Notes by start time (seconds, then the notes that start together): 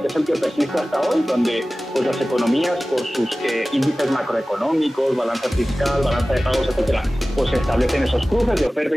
Already playing: B4 F#5
0.09 F#4 C#5 G#5 A5, snare, closed hi-hat, riser
0.18 A4, snare
0.26 closed hi-hat
0.35 snare, closed hi-hat
0.43 C#5, snare, closed hi-hat
0.60 G#4, snare, closed hi-hat
0.69 F#3 C#4 F#4
0.77 F#4, snare, closed hi-hat
0.94 F#3 C#4 F#4, closed hi-hat
1.03 snare, closed hi-hat
1.11 snare, closed hi-hat
1.28 C#5, snare, closed hi-hat
1.37 snare
1.45 G#4, snare, closed hi-hat
1.54 snare
1.62 F#4, closed hi-hat
1.71 snare
1.79 F#4, snare, closed hi-hat
1.88 snare
1.96 snare, closed hi-hat
2.05 F#3 C#4 F#4
2.13 C#5, snare, closed hi-hat
2.21 snare, closed hi-hat
2.30 G#4, closed hi-hat
2.38 snare, closed hi-hat
2.47 F#4, snare, closed hi-hat
2.64 F#4, snare, closed hi-hat
2.81 snare, closed hi-hat
2.89 snare
2.98 C#5, snare, closed hi-hat
3.06 closed hi-hat
3.15 G#4, snare, closed hi-hat
3.32 F#4, snare, closed hi-hat
3.40 F#3 C#4 F#4
3.49 snare, closed hi-hat
3.65 C#5, snare, closed hi-hat
3.74 closed hi-hat
3.82 G#4, snare, closed hi-hat
3.99 F#4, snare, closed hi-hat
4.04 snare, closed hi-hat
4.08 F#3 C#4 F#4, snare, closed hi-hat
4.12 snare, closed hi-hat
5.35 snare
5.43 snare
5.52 F#1, kick, closed hi-hat, crash
5.60 snare
5.69 snare, closed hi-hat
5.77 closed hi-hat
5.86 snare, closed hi-hat
6.03 F#1, closed hi-hat, open hi-hat
6.11 F#3 C#4 F#4, kick
6.20 kick, closed hi-hat
6.37 F#3 C#4 F#4, kick, closed hi-hat
6.45 closed hi-hat
6.54 E1, snare, closed hi-hat
6.71 closed hi-hat, open hi-hat
6.79 snare
6.87 kick, closed hi-hat
6.96 snare
7.04 E1, snare, closed hi-hat
7.21 snare, closed hi-hat
7.30 snare
7.38 snare, closed hi-hat, open hi-hat
7.47 F#3 C#4 F#4, kick
7.55 kick, snare, closed hi-hat
7.64 snare, closed hi-hat
7.72 kick, closed hi-hat
7.81 snare, closed hi-hat
7.89 C#2, snare, closed hi-hat
8.06 snare, closed hi-hat, open hi-hat
8.23 F#1, kick, closed hi-hat
8.32 snare
8.40 snare, closed hi-hat
8.48 closed hi-hat
8.57 snare, closed hi-hat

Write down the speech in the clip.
que es el que persiste hasta hoy, donde pues las economías, por sus eh, índices macroeconómicos, balanza fiscal, balanza de pagos, etcétera, pues se establecen esos cruces de oferta